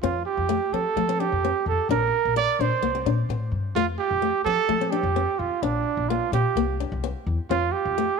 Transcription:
0.02 0.23 F2 medium
0.02 0.16 C4 medium
0.02 0.24 F4 medium
0.26 0.75 G4 medium
0.37 0.57 F2 medium
0.49 0.62 A3 medium
0.72 0.82 F3 medium
0.72 0.86 C4 medium
0.72 1.21 A4 medium
0.96 1.26 F3 medium
0.96 1.03 A3 medium
1.09 1.15 C4 medium
1.20 1.33 D4 medium
1.20 1.66 G4 medium
1.32 1.52 F2 medium
1.45 1.57 C4 medium
1.66 1.76 F2 medium
1.66 1.89 A4 medium
1.89 2.09 A#1 medium
1.89 2.03 D4 medium
1.89 2.34 A#4 loud
2.25 2.45 A#1 medium
2.36 2.62 D5 loud
2.36 muted nylon-string guitar stroke medium
2.59 2.69 A#2 medium
2.59 2.73 D4 medium
2.59 3.07 C5 loud
2.82 3.02 C2 medium
2.82 2.89 A#3 medium
2.95 3.01 C4 medium
3.06 3.27 A#2 medium
3.06 3.19 D4 medium
3.29 3.50 A2 medium
3.29 3.43 C4 medium
3.52 3.73 G2 medium
3.75 3.95 F2 medium
3.75 3.89 A3 medium
3.75 3.86 F4 medium
3.99 4.42 G4 loud
4.11 4.31 F2 medium
4.22 4.35 A3 medium
4.45 4.56 F3 medium
4.45 4.59 C4 medium
4.45 4.92 A4 loud
4.69 4.99 F3 medium
4.69 4.76 A3 medium
4.81 4.88 C4 medium
4.91 5.05 D4 medium
4.91 5.40 G4 medium
5.03 5.24 F2 medium
5.16 5.29 C4 medium
5.39 5.49 F2 medium
5.39 5.64 F4 medium
5.62 5.82 A#1 medium
5.62 6.10 D4 medium
5.62 5.76 D4 medium
5.97 6.17 A#1 medium
6.09 6.23 A#3 medium
6.09 6.33 F4 medium
6.32 6.42 A#2 medium
6.32 6.77 G4 medium
6.32 muted nylon-string guitar stroke medium
6.55 6.86 C2 medium
6.55 6.63 A#3 medium
6.80 6.93 D4 medium
6.92 7.12 C2 medium
7.04 7.16 C4 medium
7.26 7.37 E2 medium
7.50 7.70 F2 medium
7.50 7.63 C4 medium
7.50 7.74 F4 medium
7.72 8.20 G4 medium
7.85 8.05 F2 medium
7.98 8.10 A3 medium

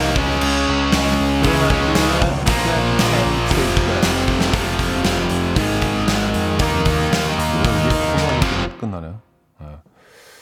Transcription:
0.00 0.16 C2 loud
0.00 0.14 D#3 medium
0.00 0.15 A#3 medium
0.00 0.16 D#4 medium
0.16 0.39 C#2 loud
0.16 1.42 C#3 loud
0.16 1.44 G#3 loud
0.16 1.45 C#4 loud
0.16 kick loud
0.41 0.65 C#2 medium
0.41 crash loud
0.69 0.91 C#2 medium
0.92 1.16 C#2 medium
0.92 snare loud
0.92 open hi-hat medium
1.20 1.43 C#2 loud
1.43 1.68 C#2 loud
1.43 1.68 C#3 medium
1.43 1.69 G#3 medium
1.43 kick medium
1.43 open hi-hat medium
1.47 1.69 C#4 medium
1.70 1.94 C#2 loud
1.70 2.21 C#3 medium
1.70 2.21 G#3 medium
1.70 2.20 C#4 medium
1.70 kick medium
1.95 2.20 C#2 loud
1.95 snare loud
1.95 open hi-hat medium
2.22 2.45 C#2 medium
2.22 kick medium
2.46 2.71 A#1 loud
2.46 3.49 A#2 loud
2.46 3.49 F3 loud
2.46 3.50 A#3 loud
2.46 kick loud
2.46 open hi-hat medium
2.75 2.98 A#1 loud
2.99 3.23 A#1 medium
2.99 snare loud
2.99 open hi-hat medium
3.26 3.49 A#1 medium
3.50 3.74 F1 loud
3.50 4.50 F2 loud
3.50 4.53 C3 loud
3.50 4.54 F3 medium
3.50 kick medium
3.50 open hi-hat medium
3.77 4.00 F1 medium
3.77 kick medium
4.02 4.26 F1 medium
4.02 snare loud
4.02 open hi-hat medium
4.28 4.51 F1 medium
4.28 kick medium
4.41 snare loud
4.51 4.79 F1 medium
4.51 5.54 F2 medium
4.51 5.56 C3 medium
4.51 kick loud
4.51 open hi-hat medium
4.55 5.56 F3 loud
4.79 5.04 F1 medium
4.79 kick medium
4.79 open hi-hat medium
5.05 5.30 F1 medium
5.05 snare loud
5.05 open hi-hat medium
5.30 5.56 F1 medium
5.30 open hi-hat soft
5.56 5.82 G#1 medium
5.56 6.59 G#2 medium
5.56 6.59 D#3 medium
5.56 6.61 G#3 medium
5.56 kick loud
5.56 open hi-hat medium
5.82 6.07 G#1 medium
5.82 kick medium
5.82 open hi-hat medium
6.07 6.33 G#1 medium
6.07 snare medium
6.07 open hi-hat medium
6.34 6.59 F2 medium
6.34 open hi-hat soft
6.59 7.10 D#2 medium
6.59 8.41 D#3 medium
6.59 8.42 A#3 medium
6.59 kick loud
6.59 open hi-hat medium
6.64 8.44 D#4 loud
6.85 kick medium
6.85 open hi-hat medium
7.11 7.37 D#2 medium
7.11 snare loud
7.11 open hi-hat medium
7.38 7.63 D#2 medium
7.38 open hi-hat medium
7.64 7.89 D#2 medium
7.64 kick loud
7.64 open hi-hat medium
7.90 8.15 D#2 medium
7.90 kick medium
7.90 open hi-hat medium
8.16 8.41 D#2 medium
8.16 snare medium
8.29 high tom medium
8.41 8.66 F1 loud
8.41 8.62 F2 loud
8.41 8.62 C3 loud
8.41 8.63 F3 loud
8.41 kick loud
8.41 crash medium

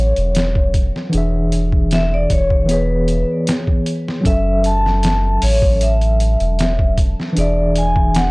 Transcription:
0.00 0.13 A1 medium
0.00 1.04 F#3 medium
0.00 1.05 C#4 medium
0.00 1.06 A4 medium
0.00 0.71 C#5 medium
0.00 1.08 E5 medium
0.16 0.91 E1 medium
0.16 closed hi-hat soft
0.35 snare loud
0.35 closed hi-hat medium
0.55 kick medium
0.74 kick medium
0.74 closed hi-hat medium
0.96 snare soft
1.10 2.60 E3 medium
1.10 2.61 D4 medium
1.10 closed hi-hat medium
1.14 2.27 E1 medium
1.14 2.62 G#4 medium
1.14 2.64 E5 medium
1.52 closed hi-hat medium
1.72 kick medium
1.91 2.13 E5 loud
1.91 snare loud
1.91 closed hi-hat medium
2.14 2.30 D5 medium
2.30 3.25 E1 medium
2.30 2.71 C#5 medium
2.30 kick medium
2.30 closed hi-hat medium
2.50 kick medium
2.65 4.16 E3 medium
2.65 4.17 B3 medium
2.65 closed hi-hat medium
2.71 4.18 G#4 medium
2.71 3.44 B4 medium
2.71 4.20 C#5 medium
3.08 closed hi-hat medium
3.47 snare loud
3.47 closed hi-hat medium
3.67 kick medium
3.86 closed hi-hat medium
4.08 snare soft
4.21 7.27 F#3 medium
4.21 7.28 C#4 medium
4.25 5.38 F#1 medium
4.25 7.30 A4 medium
4.25 4.62 E5 loud
4.25 kick loud
4.25 closed hi-hat medium
4.29 7.31 E5 medium
4.64 5.39 A5 loud
4.64 closed hi-hat medium
4.86 snare soft
5.03 snare loud
5.03 closed hi-hat medium
5.42 6.36 A1 medium
5.42 5.79 C#5 medium
5.42 open hi-hat medium
5.62 kick medium
5.81 6.94 E5 medium
5.81 closed hi-hat medium
6.01 closed hi-hat soft
6.20 closed hi-hat medium
6.40 7.14 E1 medium
6.40 closed hi-hat soft
6.59 snare loud
6.59 closed hi-hat medium
6.79 kick medium
6.97 kick medium
6.97 closed hi-hat medium
7.20 snare soft
7.33 8.30 E3 medium
7.33 8.30 D4 medium
7.33 closed hi-hat medium
7.37 8.30 E1 medium
7.37 8.30 G#4 medium
7.37 7.78 D5 medium
7.37 8.30 E5 medium
7.76 8.17 G#5 loud
7.76 closed hi-hat medium
7.96 kick medium
8.15 8.30 F#5 medium
8.15 snare loud
8.15 closed hi-hat medium

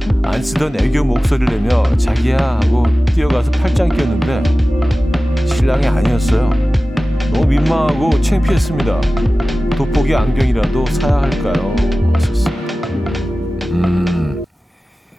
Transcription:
0.00 0.68 F1 medium
0.00 0.06 G#3 medium
0.00 0.09 C4 medium
0.00 0.11 D#4 medium
0.00 0.14 G4 medium
0.00 closed hi-hat soft
0.06 0.74 G#3 medium
0.06 0.76 C4 medium
0.10 0.77 D#4 medium
0.10 0.79 G4 medium
0.10 kick loud
0.24 cross-stick medium
0.33 closed hi-hat medium
0.56 snare loud
0.75 1.70 F1 medium
0.75 1.89 G#3 medium
0.75 1.91 C4 medium
0.75 closed hi-hat medium
0.80 1.92 D#4 medium
0.80 1.93 G4 medium
1.16 cross-stick medium
1.25 kick loud
1.25 closed hi-hat medium
1.47 cross-stick medium
1.47 snare loud
1.70 2.61 C2 medium
1.70 closed hi-hat medium
1.85 cross-stick medium
1.85 closed hi-hat soft
1.89 2.57 A#3 medium
1.89 2.59 D4 medium
1.89 kick loud
1.94 7.09 A#3 medium
1.94 2.61 D#4 medium
1.94 2.62 F4 medium
2.08 14.44 F4 medium
2.08 cross-stick medium
2.12 14.13 D#3 medium
2.12 closed hi-hat medium
2.27 5.59 D5 medium
2.32 10.74 C5 medium
2.39 snare loud
2.58 3.71 A#3 medium
2.58 3.74 D4 medium
2.58 closed hi-hat medium
2.62 2.84 C2 medium
2.62 3.75 D#4 medium
2.62 3.77 F4 medium
2.85 4.44 C2 medium
2.85 cross-stick medium
3.07 kick loud
3.07 closed hi-hat medium
3.30 snare loud
3.53 closed hi-hat medium
3.67 closed hi-hat soft
3.72 4.40 A#3 medium
3.72 4.42 D4 medium
3.72 kick loud
3.78 4.44 D#4 medium
3.78 4.45 F4 medium
3.90 cross-stick medium
3.99 snare medium
3.99 closed hi-hat medium
4.22 snare loud
4.41 5.55 A#3 medium
4.41 5.57 D4 medium
4.41 closed hi-hat medium
4.45 5.59 C2 medium
4.45 5.58 D#4 medium
4.45 5.60 F4 medium
4.59 kick medium
4.59 closed hi-hat soft
4.82 cross-stick medium
4.91 kick loud
4.91 closed hi-hat medium
5.14 cross-stick medium
5.14 snare loud
5.37 closed hi-hat medium
5.51 cross-stick medium
5.51 closed hi-hat soft
5.56 6.27 G#1 medium
5.56 6.23 A#3 medium
5.56 6.26 C4 medium
5.56 kick loud
5.60 9.26 G#3 medium
5.60 6.27 D#4 medium
5.60 6.28 F4 medium
5.74 cross-stick medium
5.83 closed hi-hat soft
6.05 snare loud
6.14 9.26 D#5 medium
6.25 8.01 G#1 medium
6.25 7.38 A#3 medium
6.25 7.40 C4 medium
6.25 closed hi-hat medium
6.30 7.42 D#4 medium
6.30 7.43 F4 medium
6.52 cross-stick medium
6.74 kick loud
6.74 closed hi-hat soft
6.97 snare loud
7.20 closed hi-hat medium
7.35 closed hi-hat soft
7.39 8.06 A#3 medium
7.39 8.09 C4 medium
7.39 kick loud
7.44 8.10 D#4 medium
7.44 8.12 F4 medium
7.57 cross-stick medium
7.66 closed hi-hat medium
7.89 snare loud
8.07 9.02 G#1 medium
8.07 9.21 A#3 medium
8.07 9.23 C4 medium
8.12 9.25 D#4 medium
8.12 9.26 F4 medium
8.12 closed hi-hat medium
8.48 cross-stick medium
8.57 kick loud
8.57 closed hi-hat soft
8.80 cross-stick medium
8.80 snare medium
9.03 9.94 D#1 medium
9.03 closed hi-hat medium
9.17 cross-stick medium
9.17 closed hi-hat soft
9.22 9.90 A#3 medium
9.22 9.92 D4 medium
9.26 12.93 G3 medium
9.26 9.93 F4 medium
9.26 9.95 G4 medium
9.26 kick loud
9.40 cross-stick medium
9.49 closed hi-hat medium
9.71 14.38 A#4 medium
9.71 snare loud
9.91 10.16 D#1 medium
9.91 11.04 A#3 medium
9.91 11.07 D4 medium
9.91 12.93 D5 medium
9.91 closed hi-hat medium
9.96 11.08 F4 medium
9.96 11.09 G4 medium
10.18 11.77 D#1 medium
10.18 cross-stick medium
10.40 kick loud
10.40 closed hi-hat medium
10.63 snare medium
10.86 closed hi-hat medium
11.00 closed hi-hat soft
11.05 11.73 A#3 medium
11.05 11.75 D4 medium
11.05 kick loud
11.11 11.77 F4 medium
11.11 11.78 G4 medium
11.23 cross-stick medium
11.32 snare medium
11.32 closed hi-hat medium
11.55 snare loud
11.74 12.00 D#1 medium
11.74 12.88 A#3 medium
11.74 12.90 D4 medium
11.74 closed hi-hat medium
11.79 12.91 F4 medium
11.79 12.92 G4 medium
11.92 closed hi-hat soft
12.01 12.25 D#2 loud
12.15 cross-stick medium
12.23 12.47 A#1 medium
12.23 kick loud
12.23 closed hi-hat medium
12.46 cross-stick medium
12.46 snare medium
12.69 closed hi-hat medium
12.83 cross-stick medium
12.83 closed hi-hat soft
12.88 14.44 F2 medium
12.88 14.44 G#3 medium
12.88 impact medium
12.92 14.44 G#3 medium
12.92 14.44 C4 medium
12.92 14.44 D#4 medium
12.96 14.44 G4 medium
13.06 14.44 D#5 medium
13.06 cross-stick medium
13.15 closed hi-hat medium
13.31 14.44 G4 medium
13.57 14.44 C5 medium
13.61 closed hi-hat soft
13.84 cross-stick medium
14.07 closed hi-hat soft

